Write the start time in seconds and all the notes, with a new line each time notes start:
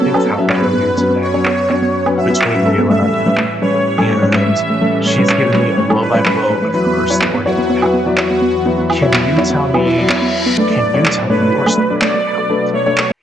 Already playing: F#2 F#3 B3 C#4 A4 B4 C#5
0.02 B3
0.14 F#3 C#4 B4, high woodblock
0.26 B3
0.38 F#3 B3 C#4 E5
0.50 F#3 C#4 B4 C#5, clap
0.62 B3
0.74 B3
0.98 F#3 B3 C#4 B4
1.10 B3
1.22 C#5
1.34 F#3 B3 C#4 C#5
1.46 B3, clap
1.70 F#3 B3 C#4 C#5, clap
1.82 B3
2.06 F#3 B3 C#4 B4, high woodblock
2.18 F#3 C#4 E5 F#5
2.30 B3
2.42 F#4, clap
2.54 F#3 C#4 B4
2.66 F#3 C#4 A4 B4
2.78 B3
2.90 A2 E3 G3 A3 C#4 A4 B4 E5
3.02 A3
3.26 G3 A3 C#4 B4
3.38 A3, clap
3.62 G3 A3 C#4 B4 C#5
3.74 A3
3.98 G3 A3 C#4 A4, high woodblock
4.10 A3
4.22 G3 C#4 C#5
4.33 G3 A3 C#4 B4 E5, clap
4.46 A3
4.70 A3
4.82 G3 A3 C#4 A4
5.06 A3 C#5
5.18 G3 A3 C#4 B4
5.29 clap
5.42 A3
5.54 G3 A3 C#4 B4, clap
5.78 A3
5.90 G3 A3 C#4 A4, high woodblock
6.02 B4
6.14 G3 A3 C#4 C#5
6.26 G3 A3 C#4 B4, clap
6.50 A3
6.62 A3
6.74 E2 E3 F#3 B3 E4 B4
6.86 B3
6.98 B3
7.10 F#3 E4 C#5
7.22 B3, clap
7.34 B3
7.46 F#3 E4 F#4 C#5
7.58 B3
7.70 B3
7.82 F#3 E4 B4, high woodblock
7.94 B3
8.06 F#3 B3 E4 D5
8.18 F#3 E4 F#4 C#5, clap
8.30 B3
8.42 B3
8.66 F#3 B3 E4 B4
8.78 B3
8.90 E4, high woodblock
9.02 F#3 B3 E4 C#5
9.14 B3, clap
9.38 F#3 B3 E4 C#5, clap
9.50 B3
9.62 reverse cymbal
9.74 F#3 B3 E4 B4, high woodblock
9.86 B3 E4
9.98 F#3 E4 D5
10.10 F#3 B3 E4 C#5, clap
10.22 B3
10.46 B3
10.58 B2 A3 D4 B4 D5
10.70 A3
10.94 A3 D4 C#5
11.06 A3, clap
11.30 A3 D4 B4 C#5
11.42 A3
11.66 A3 D4 B4, high woodblock
11.78 A3
11.90 A3 D4 D5
12.02 A3 D4 C#5 D5, clap
12.14 A3
12.38 A3
12.50 A3 D4 B4
12.74 A3 C#5
12.86 A3 D4 C#5
12.98 clap